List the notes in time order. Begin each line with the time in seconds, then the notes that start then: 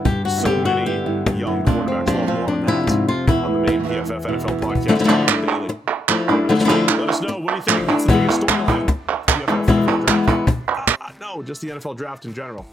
Already playing: D3
0.05 G2 G4, muted nylon-string guitar stroke, cajon bass
0.25 F#4, cajon slap
0.36 G3 B3 E4
0.41 G3 B3 E4
0.45 D3 G3 B3 E4 G4, cajon slap
0.65 F#4
0.85 G3 B3 E4 G4
1.06 G2 B3 E4
1.26 G2, muted nylon-string guitar stroke, cajon slap
1.46 F#2 B3 E4
1.66 F2 C3 F3 A3 C4 D4 F4, cajon bass
1.88 C4
2.06 F3 A3 C4 D4 F4, cajon slap
2.13 C3 F3 A3 C4 F4
2.17 C3 F3 A3 C4 F4
2.22 C3 F3 A3 C4 F4
2.27 F2 C3 F3 A3 C4 F4
2.47 D4, muted nylon-string guitar stroke, cajon slap
2.67 C3 F3 A3 C4 E4 F4
2.87 G#2 F3 A3 C4 F4, cajon slap
3.08 F2 F4
3.27 E2 B2 E3 G#3 B3 E4, cajon bass
3.48 cajon slap
3.68 E3 G#3 B3 E4, cajon slap
3.79 B2 E3 G#3 B3 E4
3.83 B2 E3 G#3 B3 E4
3.88 E2 B2 E3 G#3 B3 E4
4.08 muted nylon-string guitar stroke, cajon slap
4.28 B2 E3 G#3 B3 E4
4.48 E3 G#3 B3 E4, cajon slap
4.62 cajon slap
4.69 B3
4.75 cajon bass
4.88 D3 F3 A3 D4 E4
4.95 F3 A3 D4 E4
5.00 F3 A3 D4 E4
5.04 F3 A3 D4 E4
5.09 D3 F3 A3 D4 E4
5.28 A3 D4 E4, clap
5.69 muted nylon-string guitar stroke
6.08 F3 A3 D4 E4, clap
6.28 A3 D4 E4, clap
6.49 D3 F3 A3 D4 E4
6.55 F3 A3 D4 E4
6.60 F3 A3 D4 E4
6.64 F3 A3 D4 E4
6.69 D3 F3 A3 D4 E4
6.88 A3 D4 E4, clap
7.28 muted nylon-string guitar stroke
7.68 F3 A3 D4 E4, clap
7.88 A3 D4 E4
8.08 E2 B2 E3 G#3 B3 E4, cajon bass
8.29 E3 G#3 B3 E4, cajon slap
8.48 E3 G#3 B3 E4, cajon slap, clap
8.68 E3 G#3 B3 E4, cajon bass, clap
8.88 muted nylon-string guitar stroke, cajon bass, cajon slap
9.28 cajon bass, cajon slap, clap
9.48 E3 G#3 B3 E4
9.68 E2 B2 E3 G#3 B3 E4, cajon bass
9.88 E3 G#3 B3 E4, cajon slap
10.08 E3 G#3 B3 E4, cajon slap, clap
10.28 E3 G#3 B3 E4, cajon bass
10.47 muted nylon-string guitar stroke, cajon bass
10.68 cajon slap
10.87 cajon slap, clap